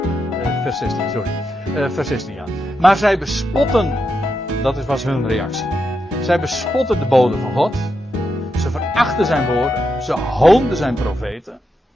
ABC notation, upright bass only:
X:1
M:4/4
L:1/8
Q:"Swing" 1/4=148
K:E
V:1 name="Upright bass" clef=bass
E,,2 B,, z A,,2 G,,2 | F,,2 D,,2 C,,2 B,,,2 | A,,,2 F,,,2 G,,, z A,,,2 | B,,,2 D,,2 F,,2 =F,,2 |
E,,2 G,,2 B,,2 G,,2 | F,,2 E,,2 D,,2 C,,2 | B,,,2 G,,,2 A,,,2 B,,,2 |]